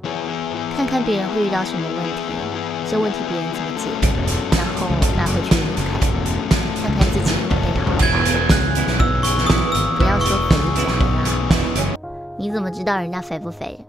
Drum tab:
CC |----------------|----------------|----------------|----------------|
HH |----------------|----------------|x-x-x-x-x-x-x-x-|x-x-x-x---------|
SD |----------------|----------------|----o-------o-o-|----o---o-o-----|
T2 |----------------|----------------|----------------|------------o---|
FT |----------------|----------------|----------------|---------------o|
BD |----------------|----------------|o---o---o---o---|o---o---o---ooo-|

CC |x---------------|----------------|
HH |--x---x---x---x-|--x---x---x---x-|
SD |----o--o---oo---|----o--o----o---|
T2 |----------------|----------------|
FT |----------------|----------------|
BD |o---o---o---o---|o---o---o---o---|